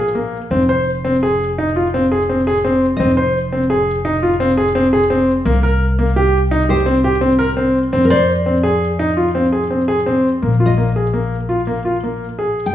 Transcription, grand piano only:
0, 0, Header, 1, 2, 480
1, 0, Start_track
1, 0, Tempo, 353149
1, 695, Time_signature, 7, 2, 24, 8
1, 10284, Tempo, 356506
1, 17261, End_track
2, 0, Start_track
2, 0, Title_t, "Grand piano"
2, 0, Program_c, 0, 0
2, 204, Note_on_c, 0, 58, 67
2, 488, Note_off_c, 0, 58, 0
2, 694, Note_on_c, 0, 60, 77
2, 835, Note_off_c, 0, 60, 0
2, 938, Note_on_c, 0, 72, 69
2, 1219, Note_off_c, 0, 72, 0
2, 1421, Note_on_c, 0, 60, 70
2, 1561, Note_off_c, 0, 60, 0
2, 1668, Note_on_c, 0, 68, 73
2, 1947, Note_off_c, 0, 68, 0
2, 2153, Note_on_c, 0, 63, 70
2, 2290, Note_off_c, 0, 63, 0
2, 2393, Note_on_c, 0, 65, 68
2, 2530, Note_off_c, 0, 65, 0
2, 2638, Note_on_c, 0, 60, 73
2, 2774, Note_off_c, 0, 60, 0
2, 2876, Note_on_c, 0, 68, 68
2, 3013, Note_off_c, 0, 68, 0
2, 3119, Note_on_c, 0, 60, 69
2, 3255, Note_off_c, 0, 60, 0
2, 3358, Note_on_c, 0, 68, 72
2, 3495, Note_off_c, 0, 68, 0
2, 3596, Note_on_c, 0, 60, 75
2, 3872, Note_off_c, 0, 60, 0
2, 4077, Note_on_c, 0, 60, 76
2, 4213, Note_off_c, 0, 60, 0
2, 4309, Note_on_c, 0, 72, 70
2, 4587, Note_off_c, 0, 72, 0
2, 4791, Note_on_c, 0, 60, 66
2, 4929, Note_off_c, 0, 60, 0
2, 5027, Note_on_c, 0, 68, 73
2, 5305, Note_off_c, 0, 68, 0
2, 5502, Note_on_c, 0, 63, 76
2, 5641, Note_off_c, 0, 63, 0
2, 5743, Note_on_c, 0, 65, 70
2, 5882, Note_off_c, 0, 65, 0
2, 5981, Note_on_c, 0, 60, 77
2, 6121, Note_off_c, 0, 60, 0
2, 6218, Note_on_c, 0, 68, 74
2, 6358, Note_off_c, 0, 68, 0
2, 6459, Note_on_c, 0, 60, 80
2, 6598, Note_off_c, 0, 60, 0
2, 6699, Note_on_c, 0, 68, 77
2, 6838, Note_off_c, 0, 68, 0
2, 6934, Note_on_c, 0, 60, 77
2, 7212, Note_off_c, 0, 60, 0
2, 7414, Note_on_c, 0, 58, 84
2, 7552, Note_off_c, 0, 58, 0
2, 7654, Note_on_c, 0, 70, 75
2, 7932, Note_off_c, 0, 70, 0
2, 8138, Note_on_c, 0, 58, 76
2, 8275, Note_off_c, 0, 58, 0
2, 8376, Note_on_c, 0, 67, 77
2, 8652, Note_off_c, 0, 67, 0
2, 8852, Note_on_c, 0, 63, 79
2, 8989, Note_off_c, 0, 63, 0
2, 9095, Note_on_c, 0, 67, 69
2, 9231, Note_off_c, 0, 67, 0
2, 9325, Note_on_c, 0, 60, 75
2, 9463, Note_off_c, 0, 60, 0
2, 9572, Note_on_c, 0, 67, 71
2, 9708, Note_off_c, 0, 67, 0
2, 9802, Note_on_c, 0, 60, 74
2, 9941, Note_off_c, 0, 60, 0
2, 10040, Note_on_c, 0, 70, 77
2, 10180, Note_off_c, 0, 70, 0
2, 10286, Note_on_c, 0, 60, 71
2, 10563, Note_off_c, 0, 60, 0
2, 10772, Note_on_c, 0, 60, 81
2, 10908, Note_off_c, 0, 60, 0
2, 11007, Note_on_c, 0, 72, 77
2, 11282, Note_off_c, 0, 72, 0
2, 11489, Note_on_c, 0, 60, 66
2, 11624, Note_off_c, 0, 60, 0
2, 11722, Note_on_c, 0, 68, 71
2, 11999, Note_off_c, 0, 68, 0
2, 12205, Note_on_c, 0, 63, 74
2, 12342, Note_off_c, 0, 63, 0
2, 12442, Note_on_c, 0, 65, 64
2, 12580, Note_off_c, 0, 65, 0
2, 12684, Note_on_c, 0, 60, 72
2, 12821, Note_off_c, 0, 60, 0
2, 12920, Note_on_c, 0, 68, 64
2, 13060, Note_off_c, 0, 68, 0
2, 13165, Note_on_c, 0, 60, 64
2, 13304, Note_off_c, 0, 60, 0
2, 13400, Note_on_c, 0, 68, 72
2, 13542, Note_off_c, 0, 68, 0
2, 13646, Note_on_c, 0, 60, 71
2, 13929, Note_off_c, 0, 60, 0
2, 14131, Note_on_c, 0, 58, 66
2, 14271, Note_off_c, 0, 58, 0
2, 14368, Note_on_c, 0, 65, 64
2, 14508, Note_off_c, 0, 65, 0
2, 14605, Note_on_c, 0, 58, 62
2, 14746, Note_off_c, 0, 58, 0
2, 14852, Note_on_c, 0, 68, 58
2, 14992, Note_off_c, 0, 68, 0
2, 15088, Note_on_c, 0, 58, 66
2, 15370, Note_off_c, 0, 58, 0
2, 15566, Note_on_c, 0, 65, 65
2, 15708, Note_off_c, 0, 65, 0
2, 15811, Note_on_c, 0, 58, 64
2, 15951, Note_off_c, 0, 58, 0
2, 16051, Note_on_c, 0, 65, 65
2, 16191, Note_off_c, 0, 65, 0
2, 16300, Note_on_c, 0, 58, 60
2, 16576, Note_off_c, 0, 58, 0
2, 16773, Note_on_c, 0, 68, 65
2, 17048, Note_off_c, 0, 68, 0
2, 17261, End_track
0, 0, End_of_file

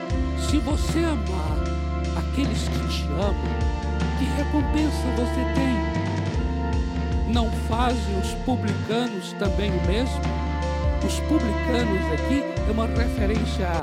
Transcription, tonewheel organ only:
0, 0, Header, 1, 2, 480
1, 0, Start_track
1, 0, Key_signature, -1, "minor"
1, 0, Tempo, 779221
1, 65, Time_signature, 4, 2, 24, 8
1, 8499, End_track
2, 0, Start_track
2, 0, Title_t, "Tonewheel organ"
2, 0, Program_c, 0, 16
2, 37, Note_on_c, 0, 53, 82
2, 66, Note_on_c, 0, 60, 73
2, 95, Note_on_c, 0, 64, 91
2, 745, Note_off_c, 0, 53, 0
2, 758, Note_on_c, 0, 53, 72
2, 760, Note_off_c, 0, 60, 0
2, 774, Note_off_c, 0, 64, 0
2, 786, Note_on_c, 0, 60, 64
2, 813, Note_on_c, 0, 64, 83
2, 1946, Note_off_c, 0, 53, 0
2, 1957, Note_on_c, 0, 57, 81
2, 1960, Note_off_c, 0, 60, 0
2, 1974, Note_off_c, 0, 64, 0
2, 1985, Note_on_c, 0, 58, 74
2, 2014, Note_on_c, 0, 65, 87
2, 2665, Note_off_c, 0, 57, 0
2, 2680, Note_off_c, 0, 58, 0
2, 2681, Note_on_c, 0, 57, 74
2, 2694, Note_off_c, 0, 65, 0
2, 2708, Note_on_c, 0, 58, 70
2, 2738, Note_on_c, 0, 53, 77
2, 3867, Note_off_c, 0, 57, 0
2, 3880, Note_on_c, 0, 57, 79
2, 3881, Note_off_c, 0, 58, 0
2, 3896, Note_off_c, 0, 53, 0
2, 3908, Note_on_c, 0, 58, 76
2, 3936, Note_on_c, 0, 65, 84
2, 4587, Note_off_c, 0, 57, 0
2, 4601, Note_off_c, 0, 58, 0
2, 4605, Note_on_c, 0, 57, 73
2, 4615, Note_off_c, 0, 65, 0
2, 4633, Note_on_c, 0, 58, 65
2, 4660, Note_on_c, 0, 65, 83
2, 5789, Note_off_c, 0, 57, 0
2, 5802, Note_on_c, 0, 53, 77
2, 5803, Note_off_c, 0, 58, 0
2, 5817, Note_off_c, 0, 65, 0
2, 5831, Note_on_c, 0, 60, 69
2, 6508, Note_off_c, 0, 53, 0
2, 6522, Note_off_c, 0, 60, 0
2, 6523, Note_on_c, 0, 53, 72
2, 6551, Note_on_c, 0, 60, 69
2, 7708, Note_off_c, 0, 53, 0
2, 7722, Note_off_c, 0, 60, 0
2, 7722, Note_on_c, 0, 53, 81
2, 7751, Note_on_c, 0, 60, 72
2, 8428, Note_off_c, 0, 53, 0
2, 8442, Note_off_c, 0, 60, 0
2, 8442, Note_on_c, 0, 53, 74
2, 8469, Note_on_c, 0, 60, 66
2, 8499, Note_off_c, 0, 53, 0
2, 8499, Note_off_c, 0, 60, 0
2, 8499, End_track
0, 0, End_of_file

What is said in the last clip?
Se você amar aqueles que te amam, que recompensa você tem? Não fazem os publicanos também o mesmo? Os publicanos aqui é uma referência